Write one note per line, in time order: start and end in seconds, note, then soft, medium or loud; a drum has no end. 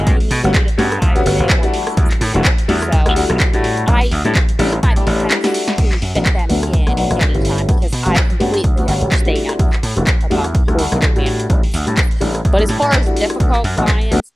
0.06 0.17 G2 loud
0.06 0.13 G3 medium
0.06 0.13 A3 medium
0.06 0.14 B3 medium
0.06 0.14 C#4 medium
0.06 0.14 F#4 loud
0.06 kick loud
0.06 closed hi-hat medium
0.20 muted slap bass stroke soft
0.20 open hi-hat medium
0.31 0.41 B2 medium
0.31 open hi-hat loud
0.43 0.52 G1 medium
0.43 0.49 G3 medium
0.43 0.49 A3 medium
0.43 0.49 B3 medium
0.43 0.49 C#4 medium
0.43 0.49 F#4 medium
0.43 closed hi-hat soft
0.54 kick loud
0.54 clap loud
0.54 closed hi-hat medium
0.68 closed hi-hat medium
0.78 0.97 G2 medium
0.78 0.85 G3 loud
0.78 0.85 A3 medium
0.78 0.85 B3 medium
0.78 0.85 C#4 loud
0.78 0.85 F#4 loud
0.78 open hi-hat loud
0.92 cross-stick medium
0.92 closed hi-hat soft
1.02 1.21 D2 loud
1.02 kick loud
1.02 closed hi-hat medium
1.15 1.21 G3 medium
1.15 1.21 A3 medium
1.15 1.21 B3 medium
1.15 1.21 C#4 medium
1.15 1.21 F#4 loud
1.15 closed hi-hat medium
1.25 1.36 G1 medium
1.25 1.60 G3 medium
1.25 1.60 A3 medium
1.25 1.60 B3 medium
1.25 1.60 C#4 medium
1.25 1.60 F#4 medium
1.25 open hi-hat loud
1.39 1.47 G1 medium
1.39 closed hi-hat soft
1.50 kick loud
1.50 clap loud
1.50 closed hi-hat medium
1.63 1.95 G3 medium
1.63 1.95 A3 medium
1.63 1.95 D4 medium
1.63 1.95 E4 medium
1.63 1.95 F#4 medium
1.63 closed hi-hat medium
1.74 open hi-hat loud
1.87 cross-stick medium
1.87 closed hi-hat soft
1.97 2.07 E2 loud
1.97 2.04 G3 medium
1.97 2.04 A3 medium
1.97 2.04 D4 medium
1.97 2.04 E4 medium
1.97 2.04 F#4 loud
1.97 kick loud
1.97 closed hi-hat medium
2.11 clap soft
2.11 closed hi-hat medium
2.21 2.31 A2 loud
2.21 open hi-hat loud
2.34 2.42 E1 medium
2.34 2.40 G3 medium
2.34 2.40 A3 medium
2.34 2.40 D4 medium
2.34 2.40 E4 medium
2.34 2.40 F#4 medium
2.34 closed hi-hat soft
2.45 kick loud
2.45 clap loud
2.45 closed hi-hat medium
2.58 closed hi-hat medium
2.68 3.01 E2 medium
2.68 2.75 G3 loud
2.68 2.75 A3 medium
2.68 2.76 D4 medium
2.68 2.76 E4 medium
2.68 2.76 F#4 loud
2.68 open hi-hat loud
2.82 cross-stick medium
2.82 closed hi-hat soft
2.92 kick loud
2.92 closed hi-hat medium
3.06 3.23 D2 medium
3.06 3.11 G3 medium
3.06 3.11 A3 medium
3.06 3.11 D4 medium
3.06 3.11 E4 medium
3.06 3.12 F#4 loud
3.06 cross-stick medium
3.06 closed hi-hat medium
3.16 3.50 G3 medium
3.16 3.50 A3 medium
3.16 3.50 D4 medium
3.16 3.50 E4 medium
3.16 3.50 F#4 medium
3.16 open hi-hat loud
3.30 3.38 B1 medium
3.30 cross-stick medium
3.30 closed hi-hat soft
3.40 kick loud
3.40 clap loud
3.40 closed hi-hat medium
3.53 3.84 A2 medium
3.53 3.85 G3 medium
3.53 3.85 A3 medium
3.53 3.85 D4 medium
3.53 3.85 E4 medium
3.53 3.85 F#4 medium
3.53 closed hi-hat medium
3.64 open hi-hat loud
3.77 closed hi-hat soft
3.87 3.98 A1 loud
3.87 3.94 G3 medium
3.87 3.94 A3 medium
3.87 3.95 D4 medium
3.87 3.95 E4 medium
3.87 3.95 G4 loud
3.87 kick loud
3.87 closed hi-hat medium
4.01 muted slap bass stroke soft
4.01 open hi-hat medium
4.11 4.22 D2 loud
4.11 open hi-hat loud
4.25 4.33 A2 medium
4.25 4.30 G3 medium
4.25 4.30 A3 medium
4.25 4.30 D4 medium
4.25 4.30 E4 medium
4.25 4.30 G4 medium
4.25 closed hi-hat soft
4.35 kick loud
4.35 clap loud
4.35 closed hi-hat medium
4.49 closed hi-hat medium
4.59 4.78 A1 medium
4.59 4.66 G3 loud
4.59 4.66 A3 medium
4.59 4.66 D4 medium
4.59 4.66 E4 medium
4.59 4.66 G4 loud
4.59 open hi-hat loud
4.73 cross-stick medium
4.73 closed hi-hat soft
4.83 kick loud
4.83 closed hi-hat medium
4.96 5.01 G3 medium
4.96 5.02 A3 medium
4.96 5.02 D4 medium
4.96 5.02 E4 medium
4.96 5.02 G4 loud
4.96 muted slap bass stroke soft
4.96 closed hi-hat medium
5.06 5.26 A1 loud
5.06 5.41 G3 medium
5.06 5.41 A3 medium
5.06 5.41 D4 medium
5.06 5.41 E4 medium
5.06 5.41 G4 medium
5.06 open hi-hat loud
5.20 closed hi-hat soft
5.31 snare medium
5.31 clap loud
5.31 closed hi-hat medium
5.44 5.76 G3 medium
5.44 5.76 A3 medium
5.44 5.76 D4 medium
5.44 5.76 E4 medium
5.44 5.76 F#4 medium
5.44 snare medium
5.44 closed hi-hat medium
5.54 open hi-hat loud
5.68 snare medium
5.68 closed hi-hat soft
5.78 5.88 D2 medium
5.78 5.85 F#3 medium
5.78 5.85 A3 medium
5.78 5.85 B3 medium
5.78 5.85 D4 medium
5.78 5.85 F#4 medium
5.78 kick loud
5.78 closed hi-hat medium
5.78 crash medium
5.91 clap soft
5.91 closed hi-hat soft
6.02 6.12 F#2 medium
6.02 open hi-hat loud
6.15 6.23 A1 medium
6.15 6.20 F#3 medium
6.15 6.21 A3 medium
6.15 6.21 B3 medium
6.15 6.21 D4 medium
6.15 6.21 F#4 medium
6.15 closed hi-hat medium
6.26 kick loud
6.26 clap loud
6.26 closed hi-hat medium
6.39 closed hi-hat soft
6.49 6.82 D2 medium
6.49 6.56 F#3 medium
6.49 6.56 A3 medium
6.49 6.56 B3 medium
6.49 6.56 D4 medium
6.49 6.57 F#4 loud
6.49 open hi-hat loud
6.63 cross-stick medium
6.63 closed hi-hat medium
6.73 kick loud
6.73 closed hi-hat medium
6.86 7.04 B1 medium
6.86 6.92 F#3 medium
6.86 6.92 A3 medium
6.86 6.92 B3 medium
6.86 6.92 D4 medium
6.86 6.92 F#4 medium
6.86 cross-stick medium
6.86 closed hi-hat soft
6.97 7.31 F#3 medium
6.97 7.31 A3 medium
6.97 7.31 B3 medium
6.97 7.31 D4 medium
6.97 7.31 F#4 medium
6.97 open hi-hat loud
7.11 7.19 A1 medium
7.11 cross-stick medium
7.11 closed hi-hat medium
7.21 kick loud
7.21 clap loud
7.21 closed hi-hat medium
7.34 7.65 G1 medium
7.34 7.66 G3 medium
7.34 7.66 A3 medium
7.34 7.66 B3 medium
7.34 7.66 C#4 medium
7.34 7.66 E4 medium
7.34 closed hi-hat soft
7.45 open hi-hat loud
7.58 closed hi-hat soft
7.68 7.79 G2 medium
7.68 7.75 G3 medium
7.68 7.75 A3 medium
7.68 7.76 B3 medium
7.68 7.76 C#4 medium
7.68 7.76 F#4 medium
7.68 kick loud
7.68 closed hi-hat medium
7.82 muted slap bass stroke soft
7.82 open hi-hat medium
7.93 8.03 B2 medium
7.93 open hi-hat loud
8.05 8.14 G1 medium
8.05 8.11 G3 medium
8.05 8.11 A3 medium
8.05 8.11 B3 medium
8.05 8.11 C#4 medium
8.05 8.11 F#4 medium
8.05 closed hi-hat medium
8.16 kick loud
8.16 clap loud
8.16 closed hi-hat medium
8.30 closed hi-hat soft
8.40 8.59 G2 medium
8.40 8.47 G3 loud
8.40 8.47 A3 medium
8.40 8.47 B3 medium
8.40 8.47 C#4 medium
8.40 8.47 F#4 loud
8.40 open hi-hat loud
8.54 cross-stick medium
8.54 closed hi-hat medium
8.64 8.83 D2 loud
8.64 kick loud
8.64 closed hi-hat medium
8.77 8.82 G3 medium
8.77 8.83 A3 medium
8.77 8.83 B3 medium
8.77 8.83 C#4 medium
8.77 8.83 F#4 medium
8.77 closed hi-hat soft
8.87 8.98 G1 medium
8.87 9.22 G3 medium
8.87 9.22 A3 medium
8.87 9.22 B3 medium
8.87 9.22 C#4 medium
8.87 9.22 F#4 medium
8.87 open hi-hat loud
9.01 9.09 G1 medium
9.01 closed hi-hat soft
9.12 kick loud
9.12 clap loud
9.12 closed hi-hat medium
9.25 9.57 G3 medium
9.25 9.57 A3 medium
9.25 9.57 D4 medium
9.25 9.57 E4 medium
9.25 9.57 F#4 medium
9.25 closed hi-hat soft
9.36 open hi-hat loud
9.49 cross-stick medium
9.49 closed hi-hat medium
9.59 9.69 E2 loud
9.59 9.66 G3 medium
9.59 9.66 A3 medium
9.59 9.66 D4 medium
9.59 9.66 E4 medium
9.59 9.66 F#4 medium
9.59 kick loud
9.59 closed hi-hat medium
9.73 clap soft
9.73 closed hi-hat soft
9.83 9.93 A2 loud
9.83 open hi-hat loud
9.96 10.04 E1 medium
9.96 10.01 G3 medium
9.96 10.02 A3 medium
9.96 10.02 D4 medium
9.96 10.02 E4 medium
9.96 10.02 F#4 medium
9.96 closed hi-hat soft
10.07 kick loud
10.07 clap loud
10.07 closed hi-hat medium
10.21 closed hi-hat soft
10.30 10.63 E2 medium
10.30 10.37 G3 loud
10.30 10.37 A3 medium
10.30 10.37 D4 medium
10.30 10.38 E4 medium
10.30 10.38 F#4 loud
10.30 open hi-hat loud
10.44 cross-stick medium
10.44 closed hi-hat medium
10.55 kick loud
10.55 closed hi-hat medium
10.67 10.85 D2 medium
10.67 10.73 G3 medium
10.67 10.73 A3 medium
10.67 10.73 D4 medium
10.67 10.73 E4 medium
10.67 10.73 F#4 medium
10.67 cross-stick medium
10.67 closed hi-hat soft
10.78 11.12 G3 medium
10.78 11.12 A3 medium
10.78 11.12 D4 medium
10.78 11.12 E4 medium
10.78 11.13 F#4 medium
10.78 open hi-hat loud
10.92 11.00 B1 medium
10.92 cross-stick medium
10.92 closed hi-hat soft
11.02 kick loud
11.02 clap loud
11.02 closed hi-hat medium
11.15 11.46 A2 medium
11.15 11.47 G3 medium
11.15 11.47 A3 medium
11.15 11.47 D4 medium
11.15 11.47 E4 medium
11.15 11.47 F#4 medium
11.15 closed hi-hat soft
11.26 open hi-hat loud
11.40 closed hi-hat medium
11.49 11.60 A1 loud
11.49 11.56 G3 medium
11.49 11.56 A3 medium
11.49 11.57 D4 medium
11.49 11.57 E4 medium
11.49 11.57 G4 medium
11.49 kick loud
11.49 closed hi-hat medium
11.63 muted slap bass stroke soft
11.63 open hi-hat medium
11.74 11.84 D2 medium
11.74 open hi-hat loud
11.86 11.95 A2 medium
11.86 11.92 G3 medium
11.86 11.92 A3 medium
11.86 11.92 D4 medium
11.86 11.92 E4 medium
11.86 11.92 G4 medium
11.86 closed hi-hat soft
11.97 kick loud
11.97 clap loud
11.97 closed hi-hat medium
12.11 closed hi-hat soft
12.21 12.40 A1 medium
12.21 12.28 G3 medium
12.21 12.28 A3 medium
12.21 12.28 D4 medium
12.21 12.28 E4 medium
12.21 12.28 G4 loud
12.21 open hi-hat loud
12.35 cross-stick medium
12.35 closed hi-hat soft
12.45 12.64 E2 loud
12.45 kick loud
12.45 closed hi-hat medium
12.58 12.63 G3 medium
12.58 12.63 A3 medium
12.58 12.64 D4 medium
12.58 12.64 E4 medium
12.58 12.64 G4 medium
12.58 closed hi-hat soft
12.68 12.79 A2 medium
12.68 13.02 G3 medium
12.68 13.03 A3 medium
12.68 13.03 D4 medium
12.68 13.03 E4 medium
12.68 13.03 G4 medium
12.68 open hi-hat loud
12.82 12.90 A2 medium
12.82 closed hi-hat soft
12.93 kick loud
12.93 clap loud
12.93 closed hi-hat medium
13.05 13.37 G3 medium
13.05 13.37 A3 medium
13.05 13.38 D4 medium
13.05 13.38 E4 medium
13.05 13.38 F#4 medium
13.05 closed hi-hat soft
13.16 open hi-hat loud
13.30 cross-stick medium
13.30 closed hi-hat soft
13.40 13.50 D2 loud
13.40 13.47 F#3 medium
13.40 13.47 A3 medium
13.40 13.47 B3 medium
13.40 13.47 D4 medium
13.40 13.47 F#4 medium
13.40 kick loud
13.40 closed hi-hat medium
13.54 clap soft
13.54 closed hi-hat soft
13.64 13.74 F#2 medium
13.64 open hi-hat loud
13.77 13.85 A1 medium
13.77 13.82 F#3 medium
13.77 13.83 A3 medium
13.77 13.83 B3 medium
13.77 13.83 D4 medium
13.77 13.83 F#4 medium
13.77 closed hi-hat medium
13.88 kick loud
13.88 clap loud
13.88 closed hi-hat medium
14.01 closed hi-hat soft
14.11 14.20 D2 medium
14.11 14.18 F#3 loud
14.11 14.18 A3 medium
14.11 14.18 B3 medium
14.11 14.18 D4 medium
14.11 14.19 F#4 loud
14.11 open hi-hat loud